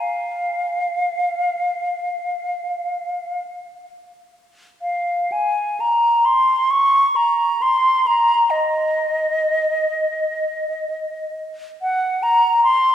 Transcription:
0.00 F5
4.82 F5
5.32 G#5
5.80 A#5
6.25 C6
6.71 C#6
7.16 A#5
7.62 C6
8.07 A#5
8.50 D#5
11.82 F#5
12.23 A#5
12.64 C6

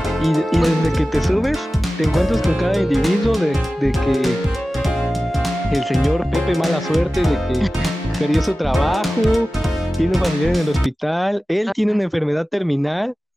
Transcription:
Already playing: D#4 F4 A4 C5
0.04 F1 A3 D#4 F4 A4 C5, closed hi-hat
0.24 closed hi-hat
0.34 D#4 F4 A4 C5, closed hi-hat
0.54 F1 A3 D#4 F4 A4, kick, closed hi-hat
0.64 snare, clap, closed hi-hat
0.83 A1, closed hi-hat
0.94 kick, closed hi-hat
1.13 F1 A3 D#4 F4 A4, closed hi-hat
1.24 F2, kick, closed hi-hat
1.44 F1, closed hi-hat
1.54 A3 D#4 F4 A4, closed hi-hat
1.74 G#1, kick, closed hi-hat
1.84 snare, clap, closed hi-hat
2.04 A1 A3 D#4 F4 A4, kick, closed hi-hat
2.14 F1 D#4 F4 A4 C5 C#5, kick, open hi-hat
2.34 B1 A3 D#4 F4 A4, closed hi-hat
2.44 A#1 C4 C#4 F4 G#4 C5, kick, closed hi-hat
2.74 A#4, closed hi-hat
2.94 G#1 C4 C#4 G#4 C5, closed hi-hat
3.04 snare, clap, closed hi-hat
3.24 C#2
3.34 G#4, snare, closed hi-hat
3.54 A#1 C4 C#4 G#4 C5, kick, closed hi-hat
3.64 muted fretless electric bass stroke, closed hi-hat
3.85 G#1
3.94 C4 C#4 F4 G#4 C5, kick, closed hi-hat
4.01 C#4
4.14 closed hi-hat
4.24 A#4, muted fretless electric bass stroke, snare, clap, closed hi-hat
4.44 G#1 C4 C#4 G#4 C5, kick
4.55 C#5, closed hi-hat
4.74 B1 C4 C#4 G#4 C5, closed hi-hat
4.84 A#1 C4 C#4 F4 G#4 C5 D#5 F5, kick, closed hi-hat
5.15 closed hi-hat
5.34 A#1 C4 C#4 G#4 C5, kick, closed hi-hat
5.45 snare, clap, closed hi-hat
5.64 G#1
5.75 closed hi-hat
5.94 D#2 C4 C#4 G#4 C5, kick, closed hi-hat
6.04 muted fretless electric bass stroke, kick, closed hi-hat
6.24 C#2
6.34 C4 C#4 F4 G#4 C5, closed hi-hat
6.54 closed hi-hat
6.64 snare, clap, closed hi-hat
6.84 C4 C#4 G#4 C5
6.94 C#2, kick, closed hi-hat
7.14 F#1 C4 C#4 G#4 C5, closed hi-hat
7.24 F1 D#4 F4 A4 B4 D#5, kick, closed hi-hat
7.32 C5
7.55 closed hi-hat
7.74 F1 D#4 F4 A4 D#5, closed hi-hat
7.84 snare, clap, closed hi-hat
8.04 A1
8.14 snare, closed hi-hat
8.34 G#1 D#4 F4 A4 D#5, kick, closed hi-hat
8.44 muted fretless electric bass stroke, closed hi-hat
8.64 F1
8.74 D#4 F4 A4 C5 D#5, kick, closed hi-hat
8.94 closed hi-hat
9.04 muted fretless electric bass stroke, snare, clap, closed hi-hat
9.24 F1 D#4 F4 A4 D#5, kick
9.34 closed hi-hat
9.54 F#1 D#4 F4 A4 D#5, closed hi-hat
9.64 F1 D#4 F4 A4 C5 D#5, kick, closed hi-hat
9.94 closed hi-hat
10.14 F1 D#4 F4 A4 D#5, kick, closed hi-hat
10.24 snare, clap, closed hi-hat
10.44 F1
10.54 snare, open hi-hat
10.74 C2 D#4 F4 A4 D#5, kick, closed hi-hat

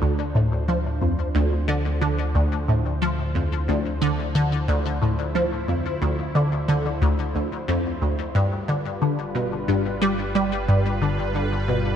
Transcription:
Already playing: D2 F3 D4 C5
0.02 D2
0.35 A2
0.68 F3
1.01 F2
1.35 D2
1.68 D3
2.01 D3
2.35 D2
2.68 A2
3.02 F3 E4
3.35 F2
3.68 D2
4.02 D3
4.35 D3
4.68 D2
5.02 A2
5.35 F3
5.68 F2
6.02 D2
6.35 D3
6.68 D3
7.02 D2
7.35 D2
7.68 F2
8.02 D2
8.35 G1 G2 G3 F4 B4
8.68 D3
9.02 D3
9.35 B2
9.68 G2
10.02 G3
10.35 G3
10.68 G2
11.02 D3
11.35 D3
11.68 B2

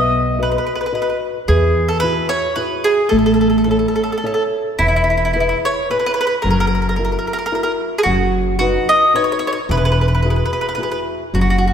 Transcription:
Already playing: B1 B3 D#5
0.38 F#4 B4 D#5
0.43 B4
0.52 B4
0.58 B4
0.67 B4
0.75 B4
0.81 B4
0.86 B4
0.92 F#4 B4 D#5
1.02 B4
1.10 B4
1.48 E2 E3 G#4
1.89 A4
2.00 E4 F#4 G#4 B4
2.29 C#5
2.56 E4 F#4 G#4 B4
2.84 G#4
3.09 A1 A3 A4
3.19 A4
3.26 A4
3.34 A4
3.41 A4
3.50 A4
3.58 A4
3.64 E4 A4 C#5
3.71 A4
3.79 A4
3.88 A4
3.96 A4
4.04 A4
4.12 A4
4.18 A4
4.24 E4 A4 C#5
4.34 A4
4.79 E1 E3 E4
4.88 E4
4.96 E4
5.04 E4
5.10 E4
5.17 E4
5.25 E4
5.33 E4 G#4 B4
5.40 E4
5.49 E4
5.65 C#5
5.90 E4 G#4 B4
5.99 B4
6.06 B4
6.14 B4
6.21 B4
6.27 B4
6.42 F#1 F#3 A#4
6.50 A#4
6.60 A#4
6.67 A#4
6.75 A#4
6.82 A#4
6.89 A#4
6.96 E4 F#4 A#4
7.05 A#4
7.12 A#4
7.19 A#4
7.27 A#4
7.33 A#4
7.39 A#4
7.46 A#4
7.52 E4 F#4 A#4
7.63 A#4
7.98 G#4
8.03 F#1 F#3 F#4
8.59 D#4 F#4 B4
8.89 D#5
9.14 D#4 F#4 B4 C#5
9.24 C#5
9.32 C#5
9.39 C#5
9.47 C#5
9.53 C#5
9.69 E1 E3 B4
9.77 B4
9.85 B4
9.92 B4
10.01 B4
10.08 B4
10.15 B4
10.22 E4 F#4 G#4 B4
10.30 B4
10.36 B4
10.46 B4
10.53 B4
10.61 B4
10.69 B4
10.75 E4 F#4 B4
10.79 G#4 B4
10.91 B4
11.34 F#1 F#3 F#4
11.41 F#4
11.50 F#4
11.58 F#4
11.67 F#4

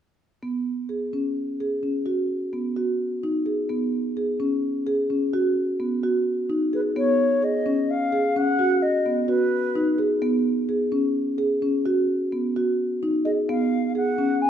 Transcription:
0.43 B3
0.89 G#4
1.13 C#4
1.60 G#4
1.83 C#4
2.06 F#4
2.53 B3
2.76 F#4
3.23 D#4
3.46 G#4
3.70 B3
4.17 G#4
4.40 C#4
4.87 G#4
5.10 C#4
5.33 F#4
5.80 B3
6.03 F#4
6.50 D#4
6.73 G#4 B4
6.96 B3 C#5
7.42 G#4 D#5
7.66 C#4
7.90 F5
8.12 G#4
8.36 C#4 F#5
8.59 F#4
8.82 D#5
9.06 B3
9.28 F#4 B4
9.75 D#4
9.98 G#4
10.22 B3
10.69 G#4
10.92 C#4
11.38 G#4
11.62 C#4
11.86 F#4
12.32 B3
12.56 F#4
13.03 D#4
13.24 G#4 D#5
13.49 B3 F5
13.95 G#4 F#5
14.18 C#4
14.41 G#5

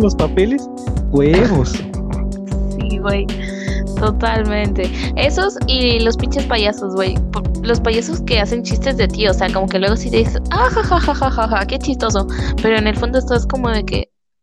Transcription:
Already playing: B3 F#4
0.00 B1 C#4, closed hi-hat
0.19 B3, snare, closed hi-hat
0.39 B3, closed hi-hat
0.58 B3, closed hi-hat
0.77 B3, open hi-hat
0.87 B1, kick
0.97 G1 G3, kick, closed hi-hat
1.16 G3, closed hi-hat
1.26 G1, kick
1.35 F#4, closed hi-hat
1.55 D2 B3, kick, closed hi-hat
1.74 G3, snare, closed hi-hat
1.93 G1 G3, closed hi-hat
2.12 G1 G3, kick, closed hi-hat
2.32 G3, closed hi-hat
2.51 G1 G3, kick, closed hi-hat
2.71 G3, closed hi-hat
2.81 G1, kick
2.90 F#4, closed hi-hat
3.09 G1 B3, kick, closed hi-hat
3.28 G3, snare, closed hi-hat
3.48 G3, closed hi-hat
3.68 G1 G3, kick, closed hi-hat
3.87 G3, open hi-hat
3.97 G2, kick
4.06 B1 B3, kick, closed hi-hat
4.25 B3, closed hi-hat
4.36 B1, kick
4.45 F#4, closed hi-hat
4.64 B1 C#4, kick, closed hi-hat
4.84 B3, snare, closed hi-hat
5.03 B1 B3, closed hi-hat
5.22 B1 B3, kick, closed hi-hat
5.42 B3, closed hi-hat
5.61 B1 B3, kick, closed hi-hat
5.81 B3, closed hi-hat
5.90 B1, kick
6.00 F#4, closed hi-hat
6.19 B1 C#4, kick, closed hi-hat
6.39 B3, snare, closed hi-hat
6.58 B3, closed hi-hat
6.78 B3, closed hi-hat
6.97 B3, open hi-hat
7.07 B1, kick
7.16 F#1 F#3, kick, closed hi-hat
7.35 F#3, closed hi-hat
7.45 F#1, kick
7.55 E4, closed hi-hat
7.74 C#2 A#3, kick, closed hi-hat
7.93 F#3, snare, closed hi-hat
8.13 F#1 F#3, closed hi-hat
8.32 F#1 F#3, kick, closed hi-hat
8.51 F#3, closed hi-hat
8.71 F#1 F#3, kick, closed hi-hat
8.90 F#3, closed hi-hat
9.00 F#1, kick
9.10 E4, closed hi-hat
9.29 F#1 A#3, kick, closed hi-hat
9.48 F#3, snare, closed hi-hat
9.68 F#3, closed hi-hat
9.87 F#1 F#3, kick, closed hi-hat
10.06 F#3, open hi-hat
10.16 F#2, kick
10.25 B1 B3, kick, closed hi-hat
10.45 B3, closed hi-hat
10.55 B1, kick
10.64 F#4, closed hi-hat
10.84 B1 C#4, kick, closed hi-hat
10.93 kick
11.03 B3, snare, closed hi-hat
11.23 B1 B3, kick, closed hi-hat
11.42 B3, closed hi-hat
11.61 B3, closed hi-hat
11.80 B3, closed hi-hat
11.99 B3, closed hi-hat
12.10 B1, kick
12.19 F#4, closed hi-hat
12.29 closed hi-hat
12.39 B1 C#4, kick, closed hi-hat
12.48 kick
12.58 B3, snare, closed hi-hat
12.77 B1 B3, kick, closed hi-hat
12.96 B1 B3, kick, closed hi-hat
13.16 B3, closed hi-hat
13.35 G1 G3, kick, closed hi-hat
13.55 G3, closed hi-hat
13.65 G1, kick
13.74 F#4, closed hi-hat
13.93 D2 B3, kick, closed hi-hat

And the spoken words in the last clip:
los papeles. Huevos. Sí, güey, totalmente. Esos y los pinches payasos, güey. Los payasos que hacen chistes de ti, o sea, como que luego sí te dices, ah, ja, ja, ja, ja, ja, ja, qué chistoso. Pero en el fondo estás como de que,